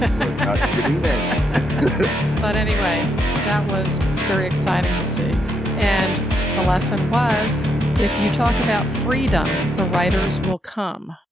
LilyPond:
<<
  \new Staff \with { instrumentName = "Distorted electric guitar" } { \clef bass \time 4/4 \key d \minor \tempo 4 = 91 d,16 d,16 d,16 gis,16 g,16 d,16 f,8 d,16 d,16 d,16 d,16 d,16 d,16 d,16 d,16 | d,8 d,16 f,16 ees,16 d,16 d,16 d,16 d,16 d,16 d,16 d,16 d,16 f,16 d,16 d,16~ | d,16 d,16 d,16 gis,16 g,16 d,16 f,8 d,16 d,16 d,16 d,16 d,16 d,16 d,16 d,16 | d,8 d,16 f,16 ees,16 d,16 d,16 d,16 d,16 d,16 d,16 d,16 d,16 f,16 d,16 d,16 | }
  \new Staff \with { instrumentName = "Picked electric bass" } { \clef bass \time 4/4 \key d \minor d,,16 d,,16 d,,16 gis,,16 g,,16 d,,16 f,,8 d,,16 d,,16 d,,16 d,,16 d,,16 d,,16 d,,16 d,,16 | d,,8 d,,16 f,,16 ees,,16 d,,16 d,,16 d,,16 d,,16 d,,16 d,,16 d,,16 d,,16 f,,16 d,,16 d,,16~ | d,,16 d,,16 d,,16 gis,,16 g,,16 d,,16 f,,8 d,,16 d,,16 d,,16 d,,16 d,,16 d,,16 d,,16 d,,16 | d,,8 d,,16 f,,16 ees,,16 d,,16 d,,16 d,,16 d,,16 d,,16 d,,16 d,,16 d,,16 f,,16 d,,16 d,,16 | }
  \new DrumStaff \with { instrumentName = "Drums" } \drummode { \time 4/4 <bd rb>8. bd16 <rb sn>8 bd8 <bd rb>4 <rb sn>8 toml16 tomfh16 | <bd rb>8. bd16 <rb sn>4 <bd rb>4 <rb sn>16 bd8. | <bd rb>8. bd16 <rb sn>8 bd8 <bd rb>4 <rb sn>4 | <bd rb>8. bd16 <rb sn>4 <bd rb>4 <rb sn>16 bd8. | }
>>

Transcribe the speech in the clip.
we're not giving names. But anyway, that was very exciting to see. And the lesson was if you talk about freedom, the riders will come.